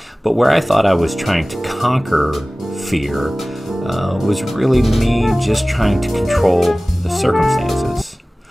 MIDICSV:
0, 0, Header, 1, 5, 480
1, 0, Start_track
1, 0, Key_signature, -1, "major"
1, 0, Tempo, 268577
1, 792, Time_signature, 4, 2, 24, 8
1, 14328, End_track
2, 0, Start_track
2, 0, Title_t, "Flugelhorn"
2, 0, Program_c, 0, 56
2, 9009, Note_on_c, 0, 65, 68
2, 9309, Note_on_c, 0, 69, 99
2, 9336, Note_off_c, 0, 65, 0
2, 9501, Note_on_c, 0, 65, 75
2, 9528, Note_off_c, 0, 69, 0
2, 9755, Note_off_c, 0, 65, 0
2, 9783, Note_on_c, 0, 62, 66
2, 9974, Note_on_c, 0, 63, 60
2, 10001, Note_off_c, 0, 62, 0
2, 10231, Note_off_c, 0, 63, 0
2, 10919, Note_on_c, 0, 70, 72
2, 11164, Note_off_c, 0, 70, 0
2, 11205, Note_on_c, 0, 74, 93
2, 11401, Note_on_c, 0, 70, 78
2, 11428, Note_off_c, 0, 74, 0
2, 11690, Note_on_c, 0, 67, 74
2, 11717, Note_off_c, 0, 70, 0
2, 11858, Note_off_c, 0, 67, 0
2, 11877, Note_on_c, 0, 68, 71
2, 12036, Note_off_c, 0, 68, 0
2, 12652, Note_on_c, 0, 65, 81
2, 12809, Note_on_c, 0, 67, 73
2, 12836, Note_off_c, 0, 65, 0
2, 13069, Note_off_c, 0, 67, 0
2, 13080, Note_on_c, 0, 69, 100
2, 13525, Note_off_c, 0, 69, 0
2, 13584, Note_on_c, 0, 65, 72
2, 14304, Note_off_c, 0, 65, 0
2, 14328, End_track
3, 0, Start_track
3, 0, Title_t, "Grand piano"
3, 0, Program_c, 1, 0
3, 761, Note_on_c, 1, 43, 45
3, 781, Note_on_c, 1, 55, 41
3, 808, Note_on_c, 1, 58, 39
3, 827, Note_on_c, 1, 65, 41
3, 856, Note_on_c, 1, 69, 48
3, 1326, Note_on_c, 1, 70, 40
3, 1431, Note_on_c, 1, 72, 39
3, 1501, Note_off_c, 1, 70, 0
3, 1556, Note_on_c, 1, 74, 47
3, 1603, Note_off_c, 1, 72, 0
3, 1668, Note_on_c, 1, 77, 45
3, 1691, Note_on_c, 1, 48, 46
3, 1692, Note_off_c, 1, 74, 0
3, 1711, Note_off_c, 1, 55, 0
3, 1737, Note_off_c, 1, 43, 0
3, 1737, Note_on_c, 1, 55, 46
3, 1761, Note_off_c, 1, 58, 0
3, 1770, Note_off_c, 1, 65, 0
3, 1785, Note_off_c, 1, 69, 0
3, 1786, Note_on_c, 1, 62, 47
3, 1819, Note_off_c, 1, 77, 0
3, 1832, Note_on_c, 1, 64, 43
3, 1890, Note_on_c, 1, 70, 56
3, 2660, Note_off_c, 1, 55, 0
3, 2677, Note_on_c, 1, 43, 52
3, 2682, Note_off_c, 1, 48, 0
3, 2687, Note_on_c, 1, 55, 47
3, 2712, Note_on_c, 1, 58, 51
3, 2730, Note_off_c, 1, 62, 0
3, 2739, Note_on_c, 1, 65, 48
3, 2753, Note_off_c, 1, 64, 0
3, 2761, Note_on_c, 1, 69, 59
3, 2782, Note_off_c, 1, 70, 0
3, 3648, Note_off_c, 1, 55, 0
3, 3656, Note_off_c, 1, 43, 0
3, 3673, Note_off_c, 1, 58, 0
3, 3674, Note_on_c, 1, 55, 42
3, 3687, Note_off_c, 1, 65, 0
3, 3688, Note_on_c, 1, 48, 44
3, 3691, Note_on_c, 1, 62, 39
3, 3698, Note_off_c, 1, 69, 0
3, 3701, Note_on_c, 1, 64, 40
3, 3709, Note_on_c, 1, 70, 46
3, 4609, Note_off_c, 1, 55, 0
3, 4612, Note_on_c, 1, 43, 46
3, 4636, Note_on_c, 1, 55, 41
3, 4641, Note_off_c, 1, 48, 0
3, 4643, Note_off_c, 1, 62, 0
3, 4646, Note_on_c, 1, 58, 38
3, 4648, Note_off_c, 1, 64, 0
3, 4652, Note_off_c, 1, 70, 0
3, 4668, Note_on_c, 1, 65, 40
3, 4689, Note_on_c, 1, 69, 51
3, 5510, Note_on_c, 1, 48, 56
3, 5548, Note_off_c, 1, 55, 0
3, 5575, Note_on_c, 1, 55, 53
3, 5584, Note_off_c, 1, 43, 0
3, 5601, Note_off_c, 1, 58, 0
3, 5612, Note_off_c, 1, 65, 0
3, 5619, Note_on_c, 1, 62, 52
3, 5622, Note_off_c, 1, 69, 0
3, 5673, Note_on_c, 1, 64, 54
3, 5711, Note_on_c, 1, 70, 58
3, 6513, Note_off_c, 1, 48, 0
3, 6526, Note_off_c, 1, 55, 0
3, 6528, Note_on_c, 1, 43, 48
3, 6553, Note_on_c, 1, 55, 46
3, 6558, Note_on_c, 1, 58, 43
3, 6568, Note_off_c, 1, 62, 0
3, 6581, Note_on_c, 1, 65, 44
3, 6595, Note_off_c, 1, 64, 0
3, 6610, Note_on_c, 1, 69, 56
3, 6614, Note_off_c, 1, 70, 0
3, 7034, Note_on_c, 1, 77, 39
3, 7170, Note_on_c, 1, 74, 45
3, 7235, Note_off_c, 1, 77, 0
3, 7283, Note_on_c, 1, 72, 47
3, 7353, Note_off_c, 1, 74, 0
3, 7425, Note_on_c, 1, 70, 49
3, 7436, Note_off_c, 1, 72, 0
3, 7489, Note_on_c, 1, 48, 52
3, 7491, Note_off_c, 1, 55, 0
3, 7502, Note_off_c, 1, 43, 0
3, 7517, Note_off_c, 1, 58, 0
3, 7518, Note_on_c, 1, 55, 50
3, 7528, Note_off_c, 1, 65, 0
3, 7543, Note_off_c, 1, 69, 0
3, 7543, Note_on_c, 1, 62, 50
3, 7548, Note_off_c, 1, 70, 0
3, 7558, Note_on_c, 1, 64, 49
3, 7575, Note_on_c, 1, 70, 54
3, 8462, Note_off_c, 1, 48, 0
3, 8477, Note_off_c, 1, 55, 0
3, 8489, Note_off_c, 1, 62, 0
3, 8490, Note_on_c, 1, 57, 53
3, 8497, Note_off_c, 1, 64, 0
3, 8504, Note_on_c, 1, 60, 49
3, 8505, Note_off_c, 1, 70, 0
3, 8506, Note_on_c, 1, 63, 54
3, 8508, Note_on_c, 1, 67, 63
3, 9806, Note_off_c, 1, 57, 0
3, 9813, Note_off_c, 1, 60, 0
3, 9814, Note_off_c, 1, 63, 0
3, 9815, Note_off_c, 1, 67, 0
3, 10403, Note_on_c, 1, 56, 68
3, 10410, Note_on_c, 1, 60, 55
3, 10419, Note_on_c, 1, 62, 54
3, 10426, Note_on_c, 1, 65, 68
3, 11722, Note_off_c, 1, 56, 0
3, 11725, Note_off_c, 1, 60, 0
3, 11730, Note_off_c, 1, 62, 0
3, 11733, Note_off_c, 1, 65, 0
3, 13067, Note_on_c, 1, 57, 61
3, 13078, Note_on_c, 1, 60, 54
3, 13086, Note_on_c, 1, 63, 57
3, 13098, Note_on_c, 1, 67, 68
3, 13707, Note_off_c, 1, 57, 0
3, 13712, Note_off_c, 1, 60, 0
3, 13717, Note_off_c, 1, 63, 0
3, 13722, Note_off_c, 1, 67, 0
3, 13755, Note_on_c, 1, 57, 64
3, 13764, Note_on_c, 1, 60, 55
3, 13772, Note_on_c, 1, 67, 64
3, 13774, Note_on_c, 1, 63, 55
3, 14011, Note_off_c, 1, 57, 0
3, 14016, Note_off_c, 1, 60, 0
3, 14020, Note_off_c, 1, 67, 0
3, 14021, Note_off_c, 1, 63, 0
3, 14328, End_track
4, 0, Start_track
4, 0, Title_t, "Upright bass"
4, 0, Program_c, 2, 32
4, 8468, Note_on_c, 2, 29, 81
4, 9185, Note_off_c, 2, 29, 0
4, 9237, Note_on_c, 2, 30, 61
4, 9419, Note_off_c, 2, 30, 0
4, 9426, Note_on_c, 2, 36, 81
4, 10342, Note_off_c, 2, 36, 0
4, 10389, Note_on_c, 2, 34, 77
4, 11303, Note_off_c, 2, 34, 0
4, 11364, Note_on_c, 2, 41, 77
4, 12271, Note_off_c, 2, 41, 0
4, 12294, Note_on_c, 2, 41, 81
4, 13214, Note_off_c, 2, 41, 0
4, 13263, Note_on_c, 2, 36, 81
4, 13980, Note_off_c, 2, 36, 0
4, 14021, Note_on_c, 2, 34, 67
4, 14208, Note_off_c, 2, 34, 0
4, 14238, Note_on_c, 2, 36, 83
4, 14328, Note_off_c, 2, 36, 0
4, 14328, End_track
5, 0, Start_track
5, 0, Title_t, "Drums"
5, 799, Note_on_c, 9, 46, 32
5, 977, Note_off_c, 9, 46, 0
5, 1270, Note_on_c, 9, 42, 44
5, 1449, Note_off_c, 9, 42, 0
5, 1559, Note_on_c, 9, 46, 30
5, 1738, Note_off_c, 9, 46, 0
5, 1765, Note_on_c, 9, 46, 33
5, 1944, Note_off_c, 9, 46, 0
5, 2246, Note_on_c, 9, 42, 42
5, 2250, Note_on_c, 9, 37, 54
5, 2425, Note_off_c, 9, 42, 0
5, 2429, Note_off_c, 9, 37, 0
5, 2536, Note_on_c, 9, 46, 31
5, 2715, Note_off_c, 9, 46, 0
5, 2722, Note_on_c, 9, 46, 33
5, 2901, Note_off_c, 9, 46, 0
5, 3217, Note_on_c, 9, 42, 44
5, 3396, Note_off_c, 9, 42, 0
5, 3696, Note_on_c, 9, 46, 34
5, 3875, Note_off_c, 9, 46, 0
5, 4166, Note_on_c, 9, 42, 43
5, 4169, Note_on_c, 9, 37, 53
5, 4344, Note_off_c, 9, 42, 0
5, 4348, Note_off_c, 9, 37, 0
5, 4642, Note_on_c, 9, 46, 34
5, 4820, Note_off_c, 9, 46, 0
5, 5133, Note_on_c, 9, 42, 41
5, 5311, Note_off_c, 9, 42, 0
5, 5409, Note_on_c, 9, 46, 34
5, 5588, Note_off_c, 9, 46, 0
5, 5604, Note_on_c, 9, 46, 38
5, 5783, Note_off_c, 9, 46, 0
5, 6059, Note_on_c, 9, 42, 45
5, 6063, Note_on_c, 9, 37, 56
5, 6238, Note_off_c, 9, 42, 0
5, 6242, Note_off_c, 9, 37, 0
5, 6352, Note_on_c, 9, 46, 31
5, 6531, Note_off_c, 9, 46, 0
5, 6535, Note_on_c, 9, 46, 33
5, 6714, Note_off_c, 9, 46, 0
5, 7005, Note_on_c, 9, 42, 45
5, 7184, Note_off_c, 9, 42, 0
5, 7509, Note_on_c, 9, 46, 33
5, 7688, Note_off_c, 9, 46, 0
5, 7989, Note_on_c, 9, 42, 44
5, 7993, Note_on_c, 9, 37, 57
5, 8168, Note_off_c, 9, 42, 0
5, 8172, Note_off_c, 9, 37, 0
5, 8261, Note_on_c, 9, 46, 31
5, 8440, Note_off_c, 9, 46, 0
5, 8459, Note_on_c, 9, 46, 41
5, 8632, Note_on_c, 9, 38, 29
5, 8638, Note_off_c, 9, 46, 0
5, 8787, Note_off_c, 9, 38, 0
5, 8787, Note_on_c, 9, 38, 42
5, 8940, Note_on_c, 9, 42, 49
5, 8966, Note_off_c, 9, 38, 0
5, 9119, Note_off_c, 9, 42, 0
5, 9423, Note_on_c, 9, 46, 43
5, 9602, Note_off_c, 9, 46, 0
5, 9905, Note_on_c, 9, 42, 52
5, 9908, Note_on_c, 9, 37, 57
5, 10083, Note_off_c, 9, 42, 0
5, 10087, Note_off_c, 9, 37, 0
5, 10201, Note_on_c, 9, 46, 34
5, 10380, Note_off_c, 9, 46, 0
5, 10407, Note_on_c, 9, 46, 39
5, 10586, Note_off_c, 9, 46, 0
5, 10872, Note_on_c, 9, 42, 49
5, 11050, Note_off_c, 9, 42, 0
5, 11169, Note_on_c, 9, 46, 38
5, 11345, Note_off_c, 9, 46, 0
5, 11345, Note_on_c, 9, 46, 43
5, 11524, Note_off_c, 9, 46, 0
5, 11834, Note_on_c, 9, 42, 55
5, 11838, Note_on_c, 9, 37, 61
5, 12013, Note_off_c, 9, 42, 0
5, 12017, Note_off_c, 9, 37, 0
5, 12115, Note_on_c, 9, 46, 36
5, 12294, Note_off_c, 9, 46, 0
5, 12297, Note_on_c, 9, 46, 43
5, 12476, Note_off_c, 9, 46, 0
5, 12783, Note_on_c, 9, 42, 45
5, 12962, Note_off_c, 9, 42, 0
5, 13268, Note_on_c, 9, 46, 40
5, 13447, Note_off_c, 9, 46, 0
5, 13740, Note_on_c, 9, 42, 53
5, 13744, Note_on_c, 9, 37, 61
5, 13919, Note_off_c, 9, 42, 0
5, 13922, Note_off_c, 9, 37, 0
5, 14020, Note_on_c, 9, 46, 34
5, 14199, Note_off_c, 9, 46, 0
5, 14213, Note_on_c, 9, 46, 42
5, 14328, Note_off_c, 9, 46, 0
5, 14328, End_track
0, 0, End_of_file